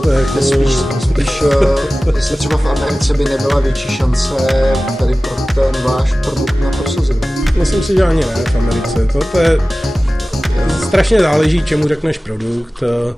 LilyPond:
<<
  \new Staff \with { instrumentName = "Clean electric guitar" } { \time 4/4 \key f \minor \tempo 4 = 121 r16 <f' g' aes' ees''>16 r8. <f' g' aes' c''>8. r8 <f' g' aes' ees''>8 r16 <f' g' aes' ees''>16 <f' c'' des'' ees''>8 | r16 <f' c'' des'' ees''>16 r8. <f' c'' des'' ees''>8. r8 <f' c'' des'' ees''>8 r16 <f' c'' des'' ees''>8 r16 | r16 <f' g' aes' ees''>16 r8. <f' g' aes' ees''>8. r8 <f' g' aes' ees''>8 r16 <f' g' aes' ees''>16 <f' c'' des'' ees''>8 | r16 <f' c'' des'' ees''>16 r8. <f' c'' des'' f''>8. r8 <f' c'' des'' f''>8 r16 <f' c'' des'' ees''>8 r16 |
r16 <f' g' aes' ees''>16 r8. <f' g' aes' ees''>8. r8 <f' g' aes' ees''>8 r16 <f' g' aes' ees''>16 <f' c'' des'' ees''>8 | r16 <f' c'' des'' f''>16 r8. <f' c'' des'' f''>8. r8 <f' c'' des'' ees''>8 r16 <f' c'' des'' ees''>8 r16 | }
  \new Staff \with { instrumentName = "Analog polysynth" } { \time 4/4 \key f \minor <aes c' ees' f' g'>8. <aes c' ees' f' g'>16 c'4 aes16 r8 <aes c' ees' f' g'>16 r8. <c' des' ees' f' aes'>16 | r8. <c' des' ees' f' aes'>16 <des' ees' f' aes'>4 <c' des' ees' f' aes'>16 r8 <c' des' ees' f' aes'>16 r8. <c' des' ees' f' aes'>16 | r8. <aes c' ees' f' g'>16 r4 <aes c' ees' f' g'>16 r8 <aes c' ees' f' g'>16 r8. <c' des' ees' f' aes'>16 | r8. <c' des' ees' f' aes'>16 <f' aes'>4 <c' des' ees'>16 r8 <des' ees' f' c'''>8. <c' des' ees' f' aes'>16 r16 |
r8. <aes c' ees' f' g'>16 <aes c' ees' f' g''>4 <aes c' ees' f' g'>16 r8 <aes c' ees' f' g'>16 r8. <c' des' ees' f' aes'>16 | r8. <c' des' ees' f' aes'>16 <des' ees' f' aes'>4 r8. <c' des' ees' f' aes'>16 r8. <c' des' ees' f' aes'>16 | }
  \new Staff \with { instrumentName = "Analog synth bass" } { \clef bass \time 4/4 \key f \minor f,8 r16 f,16 r8 f,16 bes,16 f,16 r8 c,16 r16 f,16 des,16 des,16 | des,8 r16 des,16 r8 des,16 f,16 des,16 r8 aes,16 r16 des,16 aes,16 aes,16 | f,8 r16 f,16 r8 f,16 bes,16 f,16 r8 c,16 r16 f,16 des,16 des,16 | des,8 r16 des,16 r8 des,16 f,16 des,16 des16 des8 r16 des,8 r16 |
f,8 r16 f,16 r8 f,16 bes,16 f,16 r8 c,16 r16 f,16 des,16 des,16 | des,8 r16 des,16 r8 des,16 f,16 des,16 r8 aes,16 r16 des,16 aes,16 aes,16 | }
  \new DrumStaff \with { instrumentName = "Drums" } \drummode { \time 4/4 <cymc bd tamb>16 tamb16 hho16 tamb16 <hc bd tamb>16 tamb16 hho16 <ss tamb>16 <bd tamb>16 <ss tamb>16 hho16 tamb16 <hc bd tamb>16 tamb16 hho16 tamb16 | <bd tamb>16 tamb16 hho16 tamb16 <hc bd tamb>16 tamb16 hho16 <ss tamb>16 <bd tamb>16 <ss tamb>16 hho16 tamb16 <hc bd tamb>16 tamb16 hho16 tamb16 | <bd tamb>16 tamb16 hho16 tamb16 <hc bd>16 tamb16 hho16 <ss tamb>16 <bd tamb>16 <ss tamb>16 hho16 tamb16 <hc bd tamb>16 tamb16 hho16 tamb16 | <bd tamb>16 tamb16 hho16 tamb16 <hc bd tamb>16 tamb16 hho16 <ss tamb>16 <bd tamb>16 <ss tamb>16 hho16 tamb16 <hc bd tamb>16 tamb16 hho16 tamb16 |
<bd tamb>16 tamb16 hho16 tamb16 <hc bd tamb>16 tamb16 hho16 <ss tamb>16 <bd tamb>16 <ss tamb>16 hho16 tamb16 <hc bd tamb>16 tamb16 hho16 tamb16 | <bd tamb>16 tamb16 hho16 tamb16 <hc bd tamb>16 tamb16 hho16 <ss tamb>16 <bd tamb>16 <ss tamb>16 hho16 tamb16 <hc bd tamb>16 tamb16 hho16 tamb16 | }
>>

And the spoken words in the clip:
To je jako... Spíš, spíš uh, jestli třeba v Americe by nebyla větší šance tady pro ten váš produkt na prosazení. Myslím si, že ani ne v Americe. To, to je. Strašně záleží, čemu řekneš produkt.